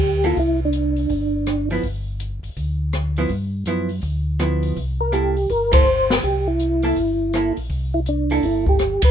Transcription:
Already playing: tonewheel organ D2 G4
0.23 hollow-body jazz guitar A#3 E4 A4, tonewheel organ F4, open hi-hat
0.37 tonewheel organ C2 E4, kick, open hi-hat
0.65 tonewheel organ D4
0.73 closed hi-hat
0.96 open hi-hat
1.09 tonewheel organ G1, kick, open hi-hat
1.47 cross-stick, closed hi-hat
1.70 hollow-body jazz guitar F3 B3 E4, open hi-hat
1.83 tonewheel organ G1, kick, open hi-hat
2.20 closed hi-hat
2.43 tonewheel organ G1, open hi-hat
2.57 tonewheel organ D2, kick, open hi-hat
2.93 cross-stick, closed hi-hat
3.16 hollow-body jazz guitar F3 B3 E4, open hi-hat
3.29 tonewheel organ G2, kick, open hi-hat
3.66 tonewheel organ F#2, hollow-body jazz guitar F3 B3 E4, closed hi-hat
3.89 open hi-hat
4.02 tonewheel organ D2, kick, open hi-hat
4.39 hollow-body jazz guitar F3 B3 E4, cross-stick, closed hi-hat
4.63 open hi-hat
4.77 tonewheel organ C2, kick, open hi-hat
5.01 tonewheel organ A#4
5.12 hollow-body jazz guitar A#3 E4 A4, tonewheel organ G4, closed hi-hat
5.37 open hi-hat
5.50 tonewheel organ G1 A#4, kick, open hi-hat
5.72 hollow-body jazz guitar A#3 E4 A4, tonewheel organ C5, kick, ride
6.10 tonewheel organ A#4, snare
6.23 tonewheel organ C2 G4, kick, open hi-hat
6.47 tonewheel organ E4
6.60 closed hi-hat
6.83 hollow-body jazz guitar A#3 E4 A4, open hi-hat
6.96 tonewheel organ G1, kick, open hi-hat
7.33 hollow-body jazz guitar A#3 E4 A4, cross-stick, closed hi-hat
7.57 tonewheel organ A#1, open hi-hat
7.70 tonewheel organ C2, kick, open hi-hat
7.94 tonewheel organ E4
8.06 tonewheel organ D4, closed hi-hat
8.30 hollow-body jazz guitar A#3 E4 A4, open hi-hat
8.43 tonewheel organ G1 E4, kick, open hi-hat
8.66 tonewheel organ G4, kick
8.79 cross-stick, closed hi-hat
9.02 tonewheel organ G1 B4, kick, ride

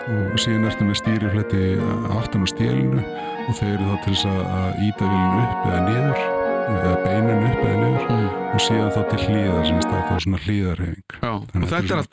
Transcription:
Already playing: harp G#2 B3 F4 B4, clarinet B4
0.10 harp A2
0.15 harp C4
0.19 harp F4
0.24 harp D#5
0.28 double bass section A1, cello section A2, clarinet C5
0.65 viola section C4, violin section D#5 F5
1.05 viola section C4, clarinet D5, violin section D#5 F5
1.24 harp A#2, clarinet C5
1.28 harp G#3
1.33 harp F4
1.37 harp D5
1.42 double bass section A#1, cello section A#2, clarinet A#4
1.79 viola section G#3, clarinet F4, violin section D5 F5
2.18 viola section G#3, clarinet D4, violin section D5 F5
2.39 harp D#3
2.43 harp F#3
2.48 harp F#4
2.52 harp A#4
2.56 double bass section D#2, cello section D#3, clarinet D4
2.97 viola section A#3, clarinet D#4, violin section F#5
3.17 violin section G#5
3.38 viola section A#3, violin section F#5 A#5
3.59 violin section F#5
3.77 double bass section D#2, cello section D#3, violin section G#5
3.96 violin section A#5
4.16 viola section A#3, violin section F#5 G#5
4.37 violin section F#5
4.57 viola section A#3, violin section F5 F#5
4.77 violin section F#5
4.95 double bass section F#1, harp F#2, cello section F#2, bassoon A#3, clarinet C#4, violin section F#4, trumpet section F#4, oboe F#5, flute A#5
5.14 harp F#3
5.33 viola section C#3 A#3, french horn section F#3 A#3, violin section C#4 F#4, harp F#4
5.52 harp A#4
5.72 viola section C#3 A#3, french horn section F#3 A#3, violin section C#4 F#4 D#5, harp F#4, trumpet section D#5, flute F#5
5.91 harp F#3
6.09 double bass section F#1, harp F#2, cello section F#2, trumpet section C#5, violin section C#5, flute A#5
6.27 harp C#3
6.45 viola section C#3 A#3, french horn section F#3 A#3, violin section C#4 F#4, harp F#4, flute G#5
6.65 harp A#4
6.84 viola section C#3 A#3, french horn section F#3 A#3, violin section C#4 F#4, harp F#4, flute F#5
7.03 harp F#3
7.20 double bass section C#2, cello section C#2, harp C#3, bassoon B3, clarinet C#4, violin section A#4, trumpet section A#4, flute F5, oboe F5
7.38 harp G#3
7.57 viola section C#3 B3, french horn section F3 B3, violin section C#4 F4, harp F4
7.77 harp B4
7.95 viola section C#3 B3, french horn section F3 B3, violin section C#4 F4 G#4, trumpet section G#4, harp G#4
8.14 harp F4
8.31 double bass section F#1, cello section F#2, harp F#2, bassoon A#3, violin section A#4, trumpet section A#4, flute F#5, oboe F#5
8.49 harp F#3
8.68 viola section C#3 A#3, french horn section F#3 C#4, harp C#4, violin section C#4 F#4, flute D#5
8.88 harp A#4
9.06 viola section C#3 A#3, french horn section F#3 C#4, violin section C#4 F#4, harp F#4, flute C#5
9.25 harp C#4
9.42 cello section D#2, double bass section D#2, harp D#3, bassoon A#3, clarinet D#4, violin section D#4, trumpet section D#4, flute D#5, oboe F#5
9.78 french horn section F#3 D#4, viola section F#3 A#3, violin section D#4 F#4, harp A#4, flute G#5
9.98 harp F#4

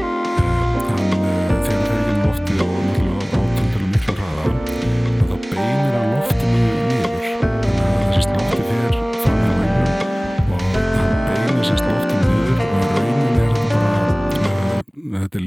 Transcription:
Already playing: grand piano A3 C4 D4 D#4 G4
0.02 tenor saxophone F4
0.25 cross-stick, ride
0.38 upright bass A#1, kick, ride
0.62 cross-stick
0.74 grand piano A#3 C4 F4 G4 D5
0.91 tenor saxophone F4
0.98 tenor saxophone D#4, ride
1.11 cross-stick, hi-hat pedal, ride
1.47 upright bass G1, grand piano A#3 C4 D4 F4 A#4, tenor saxophone D4, kick
1.70 ride
1.86 ride
2.09 cross-stick
2.24 upright bass F1, kick
2.47 ride
2.58 grand piano A#3 C4 D4 F4 G4, cross-stick, hi-hat pedal, ride
2.97 kick
3.21 cross-stick, ride
3.32 upright bass A#1, grand piano A#3 C4 D4 F4 G4, kick, ride
3.58 cross-stick
3.93 kick, ride
4.08 cross-stick, hi-hat pedal, ride
4.31 muted upright bass stroke
4.43 upright bass C2, grand piano A#3 C4 C#4 F4 A4, kick
4.51 grand piano D4
4.67 ride
4.82 upright bass A#1, ride
5.06 cross-stick
5.20 kick
5.43 ride
5.56 tenor saxophone G3, grand piano G5 A#5
5.79 grand piano G5
5.93 grand piano D5 F5
6.15 grand piano A#4 D5
6.26 tenor saxophone C4
6.30 upright bass A#1, tenor saxophone A#3, kick, crash, ride
6.54 cross-stick
6.90 ride
7.04 cross-stick, hi-hat pedal, ride
7.39 upright bass A1, tenor saxophone A3, grand piano A#3 C4 D4 F4 G4, kick
7.63 tenor saxophone G3, ride
7.78 ride
8.01 cross-stick
8.16 upright bass G1, kick
8.39 ride
8.50 grand piano A#3 C4 D4 F4 G4, tenor saxophone A#3, cross-stick, hi-hat pedal, ride
8.89 kick
9.13 cross-stick, ride
9.25 upright bass F1, grand piano A3 C4 D4 D#4 G4, tenor saxophone A3, kick, ride
9.50 cross-stick
9.64 tenor saxophone G3
9.86 ride
10.00 cross-stick, hi-hat pedal, ride
10.23 muted upright bass stroke
10.38 upright bass G1, kick
10.59 ride
10.73 upright bass F1, trombone C3, tenor saxophone A3, ride
10.98 cross-stick
11.10 grand piano A3 C4 D4 D#4 G4, kick
11.36 ride
11.47 trombone F3, tenor saxophone D4, cross-stick, hi-hat pedal, ride
11.72 kick
11.84 grand piano A#3 C4 D4 F4 G4
12.09 cross-stick, ride
12.21 upright bass A#1, trombone F3, tenor saxophone C4, kick, ride, maracas
12.46 cross-stick, maracas
12.58 trombone D3, tenor saxophone A#3, high conga, maracas
12.81 ride, high conga, maracas
12.95 grand piano A#3 C4 D4 F4 G4, cross-stick, hi-hat pedal, ride, maracas
13.20 maracas
13.35 upright bass A1, kick, low conga, maracas
13.55 ride, maracas
13.70 trombone F3, tenor saxophone D4, ride, high conga, maracas
13.94 cross-stick, maracas
14.07 upright bass G1, grand piano A#3 C4 D4 F4 G4, kick, maracas
14.31 ride, high conga, maracas
14.44 trombone A#2, tenor saxophone G3, cross-stick, hi-hat pedal, ride, maracas
14.69 maracas

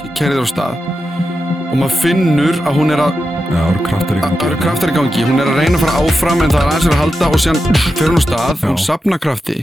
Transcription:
Already playing: ambient pad F3, string section C4 F4 F5, impact
0.04 acid bass F4
0.25 acid bass F3
0.36 acid bass F4
0.57 acid bass F3
0.67 acid bass F4
0.88 acid bass F3
0.98 acid bass F4
1.19 acid bass F3
1.29 acid bass F4
1.50 acid bass F3
1.61 acid bass F4
1.82 acid bass F3
1.92 acid bass F4
2.13 acid bass F3
2.23 acid bass F4
2.34 riser
2.44 acid bass F3
2.54 acid bass F4
2.75 acid bass F3
2.86 acid bass F4
3.06 acid bass F3
3.17 acid bass F4
3.38 acid bass F3
3.48 acid bass F4
3.69 acid bass F3
3.79 acid bass F4
4.00 acid bass F3
4.11 acid bass F4
4.32 acid bass F3
4.42 acid bass F4
4.63 acid bass F3
4.73 acid bass F4
4.94 acid bass F3
5.04 acid bass D#3
5.15 acid bass F#3
5.25 acid bass C4
5.36 acid bass A3
5.46 acid bass A3
5.57 acid bass D#3
5.67 acid bass F3, ambient pad F3, kick, closed hi-hat, crash, impact, high woodblock
5.77 analog synth bass F1, acid bass F4, closed hi-hat
5.88 open hi-hat, high woodblock
5.98 analog synth bass F1, acid bass F3, closed hi-hat
6.09 acid bass F4, kick, clap, closed hi-hat, high woodblock
6.19 analog synth bass F1, closed hi-hat
6.29 acid bass F3, open hi-hat
6.40 analog synth bass F1, acid bass F4, closed hi-hat, high woodblock
6.50 kick, closed hi-hat
6.61 analog synth bass F1, acid bass F3, closed hi-hat, high woodblock
6.71 acid bass F4, open hi-hat
6.81 analog synth bass F1, closed hi-hat, high woodblock
6.92 acid bass F3, kick, clap, closed hi-hat
7.02 analog synth bass F2, acid bass F4, closed hi-hat
7.13 open hi-hat, high woodblock
7.23 analog synth bass F1, acid bass F3, closed hi-hat
7.34 acid bass F4, kick, closed hi-hat, high woodblock
7.44 analog synth bass F1, closed hi-hat
7.54 acid bass F3, open hi-hat, high woodblock
7.65 analog synth bass F1, acid bass F4, closed hi-hat
7.75 kick, clap, closed hi-hat
7.86 analog synth bass F1, acid bass F3, closed hi-hat, high woodblock
7.96 acid bass F4, open hi-hat
8.06 analog synth bass F1, closed hi-hat, high woodblock
8.17 acid bass F3, kick, closed hi-hat
8.27 analog synth bass F2, acid bass F4, closed hi-hat, high woodblock
8.38 open hi-hat
8.48 analog synth bass D#1, acid bass F3, closed hi-hat

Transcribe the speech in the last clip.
keirið á stað. Og maður finnur að hún er að það eru kraftar í gangi það eru kraftar í gangi, hún er að reyna að fara áfram en það er aðeins að halda og síðan fyrir hún á stað, hún sapna krafti.